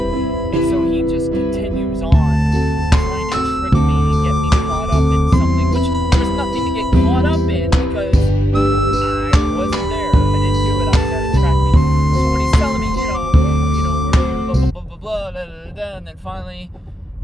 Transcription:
Already playing: G3 C4 E4 B4 B5
0.12 G3 C4 E4 B4
0.52 C3 E3 G3 C4 E4 B4
1.31 G3 C4 E4 B4
1.71 G3 C4 E4 B4
2.12 D2 D3 A3 C4 F#4 A4 A5, kick
2.52 C4 F#4 A4, tambourine
2.91 A3 C4 F#4 A4 C6, kick, clap
3.31 C4 F#4 A4 E6, clap, tambourine
3.72 D2 D3 A3 C4 F#4 A4 D6, kick
4.13 tambourine
4.51 A3 C4 F#4 A4, kick, clap
4.92 D2 C4 F#4 A4, tambourine
5.31 E2 E3 G3 C4 E4 C6, kick
5.71 C4 E4 B4, tambourine
5.75 B5
5.94 B5
6.12 G3 C4 E4 B4, kick, clap
6.52 C4 E4 B4, tambourine
6.92 E2 E3 G3 C4 E4 B4, kick
7.33 tambourine
7.73 G3 C4 E4 B4, kick, clap
8.12 G1 D4 G4 B4, kick, tambourine, crash
8.52 G3 A3 D4 G4 B4 E6
8.91 D4 G4 B4, tambourine
9.32 A3 D4 G4 B4 D6, kick, clap
9.72 D4 G4 B4, clap, tambourine
9.77 B5
10.13 G1 G3 A3 D4 G4 B4, kick
10.54 tambourine
10.92 A3 D4 G4 B4, kick, clap
10.97 A5
11.32 C2 D4 G4 B4, tambourine
11.38 B5
11.73 D2 D3 A3 C4 F#4 C5 C6, kick
12.13 C4 F#4 C5, tambourine
12.53 A3 C4 F#4 C5, kick, clap
12.94 C4 F#4 C5 C6, tambourine
13.17 D6
13.34 D2 D3 A3 C4 F#4 C5, kick
13.74 tambourine
14.14 A3 C4 F#4 C5, kick, clap
14.54 C2 C4 F#4 C5, tambourine

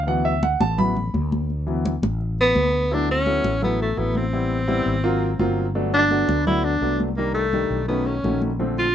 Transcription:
Already playing: D2
0.03 E3 F#3 F5
0.07 B3 F#5, high conga
0.25 E5, high conga
0.43 F#5, high conga
0.61 A1 A5, high conga
0.78 E3 F#3 B3 B5, high conga, low conga
0.96 high conga, low conga
1.14 D2, high conga
1.32 high conga
1.50 high conga
1.67 E3 F#3 B3, high conga
1.86 high conga
2.02 A1, high conga
2.21 high conga
2.38 B3, high conga
2.55 D2, high conga
2.91 F#3 A3 B3 D4 E4, high conga
3.09 C#4, high conga
3.26 F#3 A3 B3 E4, high conga
3.44 A1, high conga
3.62 F#3 A3 B3 E4, high conga, low conga
3.80 A3, high conga
3.97 A1 F#3 A3 B3 E4, high conga
4.15 C4, high conga
4.33 G3 B3 C4 E4, high conga
4.51 high conga
4.68 G3 B3 C4 E4, high conga
4.86 G#1, high conga
5.04 F#3 A#3 C4 F4, high conga
5.21 high conga
5.39 G1 F#3 A#3 C4 F4, high conga
5.75 F#3 A3 B3 D4, high conga
5.93 D4, high conga
6.11 F#3 A3 B3 D4, high conga
6.28 D2, high conga
6.47 F#3 A3 B3 D4 E4, high conga, low conga
6.64 D4, high conga
6.81 C2 F#3 A3 B3 D4, high conga
7.00 high conga
7.17 D#3 G3 A#3 D4, high conga
7.35 A3, high conga
7.53 D#3 G3 A#3 D4, high conga
7.70 B1, high conga
7.88 D#3 F#3 A3 B3 C#4, high conga
8.06 C#4, high conga
8.24 A#1 D#3 F#3 A3 C#4, high conga
8.42 high conga
8.59 D3 F3 A3 C4, high conga
8.77 F4, high conga

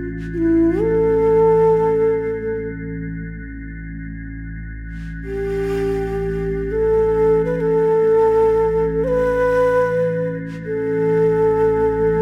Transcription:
Already playing: A1
0.33 F4
0.38 E4
0.81 A4
3.93 A1
5.24 G4
6.71 A4
7.45 B4
7.56 B4
7.60 A4
9.04 B4 C5
10.66 A4

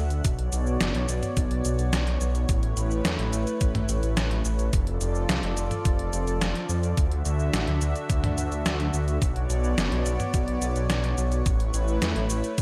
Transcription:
Already playing: D2 D3 D4 E5 F#5, impact
0.10 closed hi-hat, cabasa
0.24 B1 B3 F#4 C#5 D5, kick, closed hi-hat, cabasa
0.39 closed hi-hat
0.52 B1, closed hi-hat, cabasa
0.67 cabasa
0.81 F#1, snare, closed hi-hat, cabasa
0.95 B1, closed hi-hat
1.09 B1, closed hi-hat, cabasa
1.23 closed hi-hat, mid tom, cabasa
1.37 B1, kick, closed hi-hat, cabasa
1.51 closed hi-hat
1.65 B1, closed hi-hat, cabasa
1.79 B1, closed hi-hat, cabasa
1.93 B1, snare, closed hi-hat, cabasa
2.07 closed hi-hat
2.21 B1, closed hi-hat, cabasa
2.35 closed hi-hat, cabasa
2.48 A1 A3 E4 B4, kick, closed hi-hat, cabasa
2.63 closed hi-hat
2.77 A1, closed hi-hat, cabasa
2.91 cabasa
3.05 E2, snare, closed hi-hat, cabasa
3.19 A1, closed hi-hat
3.33 A1, closed hi-hat, cabasa
3.47 closed hi-hat, cabasa
3.61 A1, kick, closed hi-hat, cabasa
3.75 closed hi-hat, mid tom
3.89 A1, closed hi-hat, cabasa
4.03 A1, closed hi-hat, cabasa
4.17 A1, snare, closed hi-hat, cabasa
4.31 closed hi-hat
4.45 A1, closed hi-hat, cabasa
4.59 closed hi-hat, cabasa
4.73 F1 F3 F4 A4 D5, kick, closed hi-hat, cabasa
4.87 closed hi-hat
5.01 F1, closed hi-hat, cabasa
5.15 cabasa
5.29 C2, snare, closed hi-hat, cabasa
5.43 F1, closed hi-hat
5.57 F1, closed hi-hat, cabasa
5.71 closed hi-hat, mid tom, cabasa
5.85 F1, kick, closed hi-hat, cabasa
5.99 closed hi-hat
6.13 F1, closed hi-hat, cabasa
6.27 F1, closed hi-hat, cabasa
6.41 F1, snare, closed hi-hat, cabasa
6.55 closed hi-hat
6.69 F2, closed hi-hat, cabasa
6.83 closed hi-hat, cabasa
6.97 D2 D3 D4 F#4 E5, kick, closed hi-hat, cabasa
7.12 closed hi-hat
7.25 D2, closed hi-hat, cabasa
7.39 cabasa
7.53 A1, snare, closed hi-hat, cabasa
7.67 D2, closed hi-hat
7.81 D2, closed hi-hat, cabasa
7.96 closed hi-hat, cabasa
8.10 D2, kick, closed hi-hat, cabasa
8.24 closed hi-hat, mid tom
8.38 D2, closed hi-hat, cabasa
8.52 D2, closed hi-hat, cabasa
8.66 D2, snare, closed hi-hat, cabasa
8.80 closed hi-hat
8.94 D2, closed hi-hat, cabasa
9.08 closed hi-hat, cabasa
9.22 B1 B3 C#5 D5, kick, closed hi-hat, cabasa
9.36 closed hi-hat
9.50 B1, closed hi-hat, cabasa
9.64 cabasa
9.78 F#1, snare, closed hi-hat, cabasa
9.92 B1, closed hi-hat
10.06 B1, closed hi-hat, cabasa
10.20 closed hi-hat, mid tom, cabasa
10.34 B1, kick, closed hi-hat, cabasa
10.48 closed hi-hat
10.62 B1, closed hi-hat, cabasa
10.76 B1, closed hi-hat, cabasa
10.90 B1, snare, closed hi-hat, cabasa
11.04 closed hi-hat
11.18 B1, closed hi-hat, cabasa
11.32 closed hi-hat, cabasa
11.46 A1 A3 E4 B4, kick, closed hi-hat, cabasa
11.60 closed hi-hat
11.74 A1, closed hi-hat, cabasa
11.88 cabasa
12.02 E2, snare, closed hi-hat, cabasa
12.16 A1, closed hi-hat
12.30 A1, closed hi-hat, cabasa
12.44 closed hi-hat, cabasa
12.58 A1, kick, closed hi-hat, cabasa

